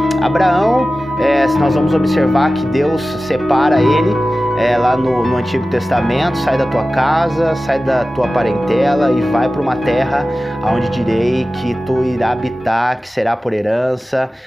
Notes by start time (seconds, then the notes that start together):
Already playing: C#2 D#4 E4 D#5 B5
0.03 E5
0.24 D#5 B5
0.42 E4
0.61 D#5 B5
0.79 D#5
0.99 D#5 B5
1.17 D#4 E4
1.36 D#5 B5
1.54 F#1 F#2 A5
1.72 D#5 A5
1.90 D#4 F#4
2.09 D#5 A5
2.27 F#5
2.46 D#5 A5
2.65 F#4
2.84 D#5 A5
3.03 D#5
3.21 D#5 A5
3.39 D#4 F#4
3.59 D#5 A5
3.75 A1 A2 B5
3.95 C#5 B5
4.14 C#4 F#4
4.32 C#5 B5
4.50 F#5
4.68 C#5 B5
4.87 F#4
5.06 C#5 B5
5.24 F#2 A5
5.42 C#5 A5
5.61 E4
5.79 C#5 A5
5.97 C#2 G#5
6.14 C#5 G#5
6.34 C#4 E4
6.53 C#5 G#5
6.71 E5
6.89 C#5 G#5
7.08 E4
7.29 C#5 G#5
7.48 C#5
7.68 C#5 G#5
7.86 C#4 E4
8.03 C#5 G#5
8.23 B1 G#5
8.43 C#5 G#5
8.62 C#4 D#4
8.81 C#5 G#5
8.99 D#4 D#5
9.22 C#5 G#5
9.40 D#4
9.61 C#5 G#5
9.82 C#2 G#5
10.04 B4 G#5
10.24 E4
10.45 B4 G#5
10.66 F#1 F#2 G#5
10.90 A4 G#5
11.10 A3 F#4
11.32 A4 G#5
11.55 C#4 F#5
11.74 A4 G#5
11.95 F#4
12.17 A4 G#5
12.38 C#4 A4
12.60 A4 G#5